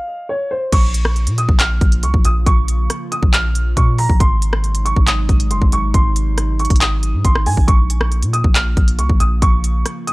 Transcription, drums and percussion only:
0.72 kick, closed hi-hat, crash
0.94 closed hi-hat
1.05 cross-stick
1.16 closed hi-hat
1.27 closed hi-hat
1.38 closed hi-hat
1.49 kick
1.59 clap, closed hi-hat
1.81 kick, closed hi-hat
1.92 closed hi-hat
2.03 closed hi-hat
2.14 kick
2.25 closed hi-hat
2.46 kick, closed hi-hat
2.68 closed hi-hat
2.90 cross-stick, closed hi-hat
3.12 closed hi-hat
3.23 kick
3.33 clap, closed hi-hat
3.55 closed hi-hat
3.77 kick, closed hi-hat
3.98 open hi-hat
4.10 kick
4.20 kick, closed hi-hat
4.42 closed hi-hat
4.53 cross-stick
4.64 closed hi-hat
4.75 closed hi-hat
4.86 closed hi-hat
4.96 kick
5.07 clap, closed hi-hat
5.29 kick, closed hi-hat
5.40 closed hi-hat
5.51 closed hi-hat
5.62 kick
5.72 closed hi-hat
5.94 kick, closed hi-hat
6.16 closed hi-hat
6.38 cross-stick, closed hi-hat
6.59 closed hi-hat
6.65 closed hi-hat
6.70 kick, closed hi-hat
6.76 closed hi-hat
6.81 clap, closed hi-hat
7.03 closed hi-hat
7.25 kick, closed hi-hat
7.35 cross-stick
7.46 open hi-hat
7.57 kick
7.68 kick, closed hi-hat
7.90 closed hi-hat
8.01 cross-stick
8.12 closed hi-hat
8.22 closed hi-hat
8.34 closed hi-hat
8.44 kick
8.55 clap, closed hi-hat
8.77 kick, closed hi-hat
8.88 closed hi-hat
8.99 closed hi-hat
9.09 kick
9.20 closed hi-hat
9.42 kick, closed hi-hat
9.64 closed hi-hat
9.86 cross-stick, closed hi-hat
10.07 closed hi-hat

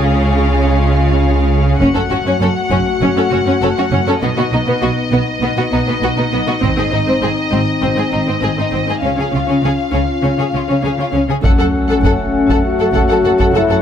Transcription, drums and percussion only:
1.80 taiko
2.71 taiko
6.63 taiko
11.44 taiko
12.05 taiko
12.50 taiko
12.94 taiko
13.39 taiko

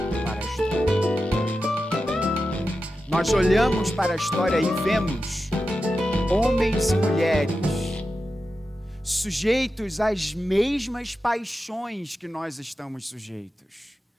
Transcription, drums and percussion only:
0.11 high conga, low timbale, short guiro, maracas
0.26 high conga, high timbale, short guiro, maracas
0.41 high conga, high timbale, long guiro, maracas
0.56 high conga, maracas
0.71 high conga, high timbale, low timbale, short guiro, maracas
0.87 high conga, high timbale, short guiro, maracas
1.01 high conga, long guiro, maracas
1.17 high conga, high timbale, maracas
1.32 high conga, high timbale, low timbale, short guiro, maracas
1.47 short guiro, maracas
1.62 high conga, high timbale, long guiro, maracas
1.77 high conga, high timbale, maracas
1.92 high conga, high timbale, low timbale, short guiro, maracas
2.07 high conga, short guiro, maracas
2.22 high conga, high timbale, long guiro, maracas
2.36 high conga, high timbale, maracas
2.52 high conga, low timbale, short guiro, maracas
2.67 high conga, high timbale, short guiro, maracas
2.82 high conga, high timbale, long guiro, maracas
2.97 high conga, maracas
3.12 high conga, high timbale, low timbale, short guiro, maracas
3.27 high conga, high timbale, short guiro, maracas
3.42 high conga, long guiro, maracas
3.57 high conga, high timbale, maracas
3.72 high conga, high timbale, low timbale, short guiro, maracas
3.87 high conga, short guiro, maracas
4.02 high conga, high timbale, long guiro, maracas
4.17 high conga, high timbale, maracas
4.32 high conga, high timbale, low timbale, short guiro, maracas
4.47 high conga, short guiro, maracas
4.62 high conga, high timbale, long guiro, maracas
4.77 high conga, high timbale, maracas
4.92 high conga, low timbale, short guiro, maracas
5.07 high conga, high timbale, short guiro, maracas
5.23 high conga, high timbale, maracas
5.38 high conga, maracas
5.53 high conga, high timbale, low timbale, short guiro, maracas
5.68 high conga, high timbale, short guiro, maracas
5.82 high conga, long guiro, maracas
5.98 high conga, high timbale, maracas
6.13 high conga, high timbale, low timbale, short guiro, maracas
6.28 short guiro, maracas
6.42 high conga, high timbale, maracas
6.58 high conga, high timbale, maracas
6.73 high conga, high timbale, low timbale, short guiro, maracas
6.88 high conga, short guiro, maracas
7.03 high conga, high timbale, long guiro, maracas
7.18 high conga, maracas
7.33 high conga, low timbale, short guiro, maracas
7.48 high conga, low timbale, short guiro, maracas
7.63 low conga, low timbale, long guiro, maracas

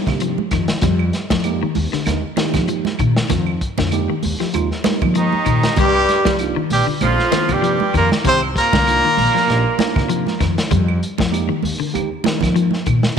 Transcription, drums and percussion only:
0.07 kick, snare, low conga, claves
0.20 closed hi-hat
0.38 high conga
0.51 kick, snare, closed hi-hat, claves
0.68 snare, closed hi-hat
0.81 kick, snare, closed hi-hat, low conga
0.99 claves
1.13 snare, closed hi-hat
1.30 kick, snare, high conga
1.44 closed hi-hat, claves
1.75 open hi-hat, high conga
1.93 snare
2.06 snare, closed hi-hat, claves
2.37 snare, closed hi-hat, high conga
2.54 kick, snare, closed hi-hat, low conga, claves
2.68 closed hi-hat
2.85 snare, high conga
2.99 kick, closed hi-hat, claves
3.17 snare
3.30 kick, snare, closed hi-hat, low conga
3.47 claves
3.61 kick, closed hi-hat
3.78 kick, snare, high conga
3.91 closed hi-hat, claves
4.23 open hi-hat, high conga
4.40 snare
4.54 closed hi-hat, claves
4.71 snare
4.84 snare, closed hi-hat, high conga
5.02 kick, low conga, claves
5.15 closed hi-hat
5.33 high conga
5.46 kick, closed hi-hat, claves
5.63 snare, closed hi-hat, high conga
5.77 kick, closed hi-hat, low conga
5.95 claves
6.09 snare, closed hi-hat
6.25 kick, snare, high conga
6.39 closed hi-hat, claves
6.70 open hi-hat, high conga
7.01 closed hi-hat, high conga, claves
7.19 snare
7.32 snare, closed hi-hat, high conga
7.49 kick, closed hi-hat, low conga, claves
7.64 closed hi-hat
7.80 high conga
7.94 kick, closed hi-hat, claves
8.12 snare, high conga
8.25 kick, closed hi-hat, low conga
8.43 claves
8.56 kick, closed hi-hat
8.73 kick, snare, high conga, low conga
8.87 closed hi-hat, claves
9.17 open hi-hat, high conga
9.36 snare
9.48 snare, closed hi-hat, claves
9.79 snare, closed hi-hat, high conga
9.96 kick, snare, low conga, claves
10.09 closed hi-hat
10.27 snare, high conga
10.40 kick, snare, closed hi-hat, claves
10.58 snare, closed hi-hat
10.71 kick, closed hi-hat, low conga
10.88 claves
11.03 closed hi-hat
11.18 kick, snare, high conga
11.34 closed hi-hat, claves
11.63 open hi-hat, high conga
11.95 closed hi-hat, claves
12.24 snare, closed hi-hat, high conga
12.41 kick, snare, closed hi-hat, low conga, claves
12.56 closed hi-hat
12.71 snare, high conga
12.86 kick, closed hi-hat, claves
13.03 snare, high conga

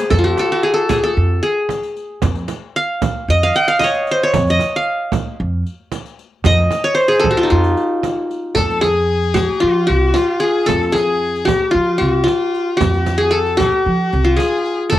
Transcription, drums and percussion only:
0.11 riq, frame drum
0.24 riq
0.37 riq, frame drum
0.89 riq, frame drum
1.44 riq
1.69 riq, frame drum
1.83 riq
1.97 riq
2.22 riq, frame drum
2.35 riq
2.48 riq, frame drum
3.02 riq, frame drum
3.54 riq
3.80 riq, frame drum
3.95 riq
4.07 riq
4.34 riq, frame drum
4.47 riq
4.59 riq, frame drum
5.12 riq, frame drum
5.66 riq
5.92 riq, frame drum
6.05 riq
6.19 riq
6.44 riq, frame drum
6.71 riq, frame drum
6.98 riq
7.11 riq
7.24 frame drum
7.51 riq
7.64 riq
7.77 riq
8.03 riq, frame drum
8.31 riq
8.55 riq, frame drum
8.70 riq
8.82 riq, frame drum
9.23 riq
9.35 riq, frame drum
9.90 riq
10.15 riq, frame drum
10.42 riq
10.68 riq, frame drum
10.83 riq
10.95 riq, frame drum
11.36 riq
11.48 riq, frame drum
12.01 riq
12.27 riq, frame drum
12.54 riq
12.81 riq, frame drum
12.94 riq
13.06 riq, frame drum
13.46 riq
13.59 riq, frame drum
14.13 riq
14.39 riq, frame drum
14.66 riq
14.92 riq, frame drum

